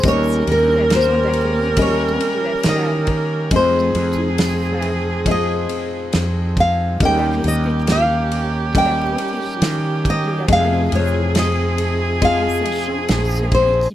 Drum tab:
RD |xxxxxxxx|xxxxxxxx|xxxxxxxx|xxxxxxxx|
SD |--o---o-|--o---o-|--o---o-|--o---o-|
BD |o---o--o|o---o--o|o---o--o|o---o--o|